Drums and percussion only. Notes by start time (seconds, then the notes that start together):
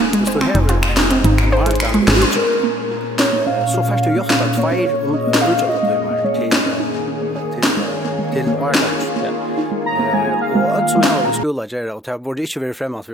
0.13 closed hi-hat
0.27 closed hi-hat
0.41 finger snap
0.55 closed hi-hat
0.69 closed hi-hat
0.83 finger snap, closed hi-hat
0.97 snare
1.11 closed hi-hat
1.24 closed hi-hat
1.38 finger snap, closed hi-hat
1.66 closed hi-hat
1.71 closed hi-hat
1.76 closed hi-hat
1.80 finger snap, closed hi-hat
1.85 closed hi-hat
1.89 closed hi-hat
1.94 closed hi-hat
2.08 snare
2.22 closed hi-hat
3.19 snare
4.30 snare
5.34 snare
6.52 snare
7.63 snare
8.74 snare
11.04 snare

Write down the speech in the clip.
hvis du hever en, en årgang i uidrottet, uh, så først du gjør at tveir uidrottet tøymer til uh, til til Argange. Ja. Eh og alt som har vi skúla gera og det burde inte vera fremant för